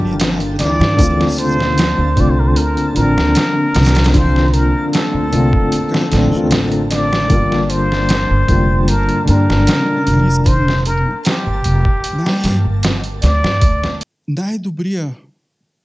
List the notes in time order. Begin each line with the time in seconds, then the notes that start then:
Already playing: D3 G3 A#3 F4 G4 A5
0.01 G1
0.20 snare, closed hi-hat
0.40 closed hi-hat
0.59 D2 D5, snare, closed hi-hat
0.80 G2, snare
0.96 D2 D3 A3 C4, kick, closed hi-hat
1.02 F4
1.21 snare
1.38 C5, closed hi-hat
1.60 snare
1.78 snare, closed hi-hat
1.98 D2
2.16 C2 D3 A3 C4 F4, kick, closed hi-hat
2.21 D5
2.30 C5
2.40 A#4
2.48 C5
2.56 D2 A#4, closed hi-hat
2.77 closed hi-hat
2.93 A1 D3 F3 A#4, closed hi-hat
2.97 C4 D4
3.17 D2, snare
3.35 snare, closed hi-hat
3.74 C2, snare, closed hi-hat
3.85 snare, closed hi-hat
3.95 snare, closed hi-hat
4.04 snare, closed hi-hat
4.12 D3 F3 C4 C5, kick, closed hi-hat
4.17 F4
4.36 snare
4.54 A#4, closed hi-hat
4.93 A4, snare, closed hi-hat
5.14 D2
5.31 C2 D3 A3 C4 F4, closed hi-hat
5.53 kick
5.72 closed hi-hat
5.94 snare
6.11 A1 D3 A3 C4 D4, snare, closed hi-hat
6.30 D2 D3 A3 C4
6.36 F4
6.51 A1, snare, closed hi-hat
6.72 closed hi-hat
6.91 D5, snare, closed hi-hat
7.13 snare
7.28 G1 D3 G3 A#3, kick, closed hi-hat
7.33 F4
7.52 snare
7.70 C5, closed hi-hat
7.92 snare
8.09 snare, closed hi-hat
8.30 G1
8.47 F1 D3 G3 A#3 F4, kick, closed hi-hat
8.88 G1 A#4, closed hi-hat
9.09 closed hi-hat
9.24 G2 D3 G3, closed hi-hat
9.28 A#3 D4 A#4
9.49 G1, snare
9.67 snare, closed hi-hat
10.07 F1, closed hi-hat
10.46 C5, kick, closed hi-hat
10.68 snare
10.85 A#4, closed hi-hat
11.25 G4, snare, closed hi-hat
11.46 G1
11.64 F1, closed hi-hat
11.85 kick
12.04 closed hi-hat
12.26 snare
12.44 G2, snare, closed hi-hat
12.65 G1
12.83 snare, closed hi-hat
13.04 closed hi-hat
13.22 D2 D5, snare, closed hi-hat
13.43 G2, snare
13.61 D2, kick, closed hi-hat
13.84 snare